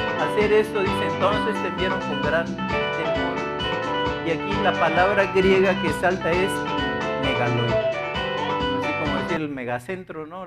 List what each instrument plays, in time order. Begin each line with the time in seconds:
Already playing: fingered electric bass A1, nylon-string guitar A2 D3 A3 D4 F#4, clean electric guitar F#4 B4 C5
0.00 tenor saxophone A3
0.07 cross-stick, low agogo
0.16 fingered electric bass D2, tenor saxophone G3, clean electric guitar D4 A4 B4, nylon-string guitar F#4, closed hi-hat, muted conga, high conga, shekere
0.29 muted clean electric guitar stroke
0.39 tenor saxophone F#3, nylon-string guitar A3 D4, clean electric guitar A4, kick, cross-stick, high conga, low agogo, shekere
0.43 clean electric guitar D4
0.62 nylon-string guitar F#4, closed hi-hat, muted conga, shekere
0.75 clean electric guitar A4
0.83 nylon-string guitar G2 D3 B3 D4 F#4, clean electric guitar A4, kick, cross-stick, muted conga, low agogo, shekere
0.87 fingered electric bass G1, tenor saxophone G3, clean electric guitar D4 B4
0.97 clean electric guitar B4
1.07 tenor saxophone E3, nylon-string guitar B3, closed hi-hat, shekere
1.13 clean electric guitar B3 G4
1.21 tenor saxophone G3, clean electric guitar D4 A4 B4, cross-stick, low agogo
1.30 fingered electric bass G2, nylon-string guitar D3, clean electric guitar B4, kick, high conga, shekere
1.54 nylon-string guitar F#4, clean electric guitar A4, closed hi-hat, low agogo, shekere
1.76 fingered electric bass C2, nylon-string guitar C3 G3 C4 E4, clean electric guitar B4, muted nylon-string guitar stroke, kick, muted conga, high conga, shekere
1.90 cross-stick, low agogo
2.00 fingered electric bass C2, nylon-string guitar G3, clean electric guitar A4, closed hi-hat, muted conga, shekere
2.12 clean electric guitar B4
2.23 nylon-string guitar E3, kick, cross-stick, high conga, low agogo, shekere
2.36 high conga
2.46 nylon-string guitar E4, closed hi-hat, low conga, shekere
2.58 clean electric guitar A4, low conga
2.68 fingered electric bass D2, nylon-string guitar D3, tenor saxophone A3, clean electric guitar A4, muted nylon-string guitar stroke, kick, cross-stick, muted conga, low agogo, shekere
2.73 clean electric guitar F#4 D5
2.81 clean electric guitar B4
2.92 nylon-string guitar D4, closed hi-hat, shekere
3.03 tenor saxophone C4, clean electric guitar G4 A4 E5, cross-stick, low agogo
3.14 fingered electric bass D2, tenor saxophone A3, nylon-string guitar A3, clean electric guitar F#4 B4 D5, kick, high conga, shekere
3.36 nylon-string guitar F#4, clean electric guitar A4, cross-stick, closed hi-hat, low agogo, shekere
3.59 fingered electric bass A1, nylon-string guitar A2, tenor saxophone A3, clean electric guitar B4, kick, shekere
3.64 clean electric guitar F#4 C5
3.72 cross-stick, low agogo
3.82 fingered electric bass D2, tenor saxophone G3, nylon-string guitar F#4, clean electric guitar A4, closed hi-hat, muted conga, high conga, shekere
3.86 clean electric guitar D4 B4
3.94 clean electric guitar B4
4.05 tenor saxophone F#3, nylon-string guitar A3, muted nylon-string guitar stroke, kick, cross-stick, high conga, low agogo, shekere
4.10 clean electric guitar D4 A4
4.29 nylon-string guitar F#4, closed hi-hat, muted conga, shekere
4.40 clean electric guitar A4
4.50 fingered electric bass G1, nylon-string guitar G2 D4, clean electric guitar D4 A4, kick, cross-stick, muted conga, low agogo, shekere
4.54 tenor saxophone G3, clean electric guitar B4
4.63 clean electric guitar B4
4.73 nylon-string guitar B3, tenor saxophone B3, clean electric guitar F#4 D5, closed hi-hat, shekere
4.85 clean electric guitar F#4 D5, muted clean electric guitar stroke, cross-stick, low agogo
4.91 tenor saxophone B3, clean electric guitar B4
4.95 fingered electric bass B1, nylon-string guitar D3, kick, high conga, shekere
5.18 nylon-string guitar F#4, clean electric guitar A4, closed hi-hat, low agogo, shekere
5.40 fingered electric bass C2, nylon-string guitar C3 G3 C4 E4, clean electric guitar B4, muted nylon-string guitar stroke, kick, muted conga, high conga, shekere
5.53 cross-stick, low agogo
5.63 fingered electric bass C2, nylon-string guitar G3, clean electric guitar C5, closed hi-hat, muted conga, shekere
5.76 clean electric guitar B4
5.86 nylon-string guitar E3, kick, cross-stick, high conga, low agogo, shekere
6.10 nylon-string guitar E4, closed hi-hat, shekere
6.21 clean electric guitar A4
6.32 fingered electric bass D2, nylon-string guitar D3 F#4, tenor saxophone F#3, clean electric guitar A4, kick, cross-stick, muted conga, low agogo, shekere
6.37 clean electric guitar D4
6.43 clean electric guitar B4
6.55 nylon-string guitar D4, closed hi-hat, shekere
6.66 tenor saxophone G3, clean electric guitar D4 A4, cross-stick, low agogo
6.70 clean electric guitar B4
6.77 fingered electric bass D2, nylon-string guitar A3, tenor saxophone A3, clean electric guitar F#4 B4 C5, kick, high conga, shekere
7.00 tenor saxophone A3, clean electric guitar E4 A4 C5, nylon-string guitar F#4, cross-stick, closed hi-hat, low agogo, shekere
7.23 fingered electric bass A1, nylon-string guitar A2, tenor saxophone A3, clean electric guitar F#4 B4 D5, kick, muted conga, shekere
7.35 cross-stick, low agogo
7.45 fingered electric bass D2, nylon-string guitar F#4, clean electric guitar A4, closed hi-hat, muted conga, high conga, shekere
7.57 clean electric guitar B4
7.68 nylon-string guitar A3 B3, tenor saxophone A3, clean electric guitar A4 E5, kick, cross-stick, high conga, low agogo, shekere
7.80 tenor saxophone C4, nylon-string guitar D4, clean electric guitar G4 E5
7.92 tenor saxophone B3, nylon-string guitar E4, clean electric guitar F#4 D5, closed hi-hat, muted conga, shekere
8.04 nylon-string guitar F#4, clean electric guitar A4
8.14 fingered electric bass G1, nylon-string guitar G2 D4, tenor saxophone G3, clean electric guitar F#4 B4 C5, kick, cross-stick, muted conga, low agogo, shekere
8.26 clean electric guitar B4
8.36 tenor saxophone G3, nylon-string guitar B3, clean electric guitar D4 B4, closed hi-hat, shekere
8.49 clean electric guitar A4, cross-stick, low agogo
8.60 fingered electric bass G1, nylon-string guitar D3, clean electric guitar B4, kick, high conga, low conga, shekere
8.82 tenor saxophone B3, clean electric guitar F#4 A4 D5, nylon-string guitar F#4, closed hi-hat, low agogo, shekere
9.04 fingered electric bass C2, nylon-string guitar C3 C4, tenor saxophone G3, clean electric guitar E4 B4 C5, kick, muted conga, high conga, shekere
9.17 cross-stick, low agogo
9.28 fingered electric bass C2, nylon-string guitar G3, clean electric guitar A4, closed hi-hat, shekere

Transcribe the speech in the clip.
hacer esto, dice, entonces temieron con gran temor. Y aquí la palabra griega que salta es megaloi. Así como decía el megacentro, ¿no?